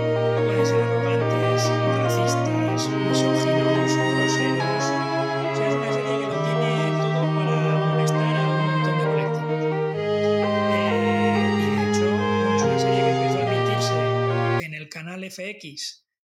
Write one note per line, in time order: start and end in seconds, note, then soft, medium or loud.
0.00 2.87 A#2 soft
0.00 0.17 D#4 soft
0.00 1.22 A#4 soft
0.00 0.38 D#5 soft
0.16 0.40 G4 soft
0.37 0.59 D#4 soft
0.37 1.22 C#5 soft
0.58 0.82 C#4 soft
0.80 1.03 A#3 soft
1.01 1.21 C#4 soft
1.21 1.44 D#4 soft
1.21 2.06 G4 medium
1.21 2.46 D#5 medium
1.42 1.66 G4 soft
1.64 1.87 D#4 soft
1.86 2.09 C#4 soft
2.05 2.28 A#3 soft
2.05 2.48 F4 soft
2.27 2.48 C#4 soft
2.46 2.69 D#4 soft
2.46 4.59 D#4 soft
2.68 2.87 G4 soft
2.87 4.61 C3 soft
2.87 3.12 G#3 soft
2.87 3.77 D#5 medium
3.10 3.35 C4 soft
3.34 3.58 D#4 soft
3.56 3.80 G#4 soft
3.75 4.01 D#4 soft
3.75 4.61 A#5 medium
4.00 4.21 C4 soft
4.20 4.41 G#3 soft
4.39 4.57 C4 soft
4.58 6.34 C#3 soft
4.58 4.81 G#3 soft
4.58 5.46 E4 soft
4.58 5.44 G#5 medium
4.80 5.02 C#4 soft
5.00 5.23 E4 soft
5.21 5.45 G#4 soft
5.42 5.68 E4 soft
5.42 5.87 G#4 soft
5.42 6.31 E5 medium
5.67 5.90 C#4 soft
5.88 6.11 G#3 soft
5.88 6.34 G#4 soft
6.09 6.32 C#4 soft
6.32 9.75 D#3 soft
6.32 6.57 G3 soft
6.32 7.14 G4 soft
6.32 7.25 E5 medium
6.55 6.79 A#3 soft
6.77 7.00 D#4 soft
6.99 7.24 G4 soft
7.22 7.47 D#4 soft
7.22 8.16 G4 soft
7.22 9.05 D#5 soft
7.45 7.69 A#3 soft
7.68 7.94 G3 soft
7.92 8.14 A#3 soft
8.14 8.39 D#4 soft
8.14 9.07 C5 medium
8.37 8.61 G4 soft
8.60 8.83 D#4 soft
8.81 9.05 A#3 soft
9.04 9.28 G3 soft
9.04 9.95 A#4 soft
9.27 9.50 A#3 soft
9.48 9.73 D#4 soft
9.71 9.95 G4 soft
9.94 12.64 G#2 soft
9.94 10.44 G#4 soft
9.94 10.45 G#4 soft
9.94 10.89 D#5 medium
10.42 10.92 G4 soft
10.42 10.92 C5 soft
10.87 11.36 F4 soft
10.87 11.37 A#4 soft
10.87 11.79 A#5 medium
11.35 11.80 G4 soft
11.35 11.77 G#4 soft
11.77 12.20 G#4 soft
11.77 12.63 G#5 medium
12.21 12.63 A#4 soft
12.21 12.65 C5 soft
12.61 13.46 C3 soft
12.61 13.47 G#4 soft
12.61 13.08 A#4 soft
12.61 13.48 F5 medium
13.06 13.49 G#4 soft
13.46 14.60 A#2 soft
13.46 14.32 G4 soft
13.46 13.88 G4 soft
13.46 14.29 D#5 medium
13.89 14.60 G4 soft
14.30 14.60 F4 medium
14.30 14.60 C#5 medium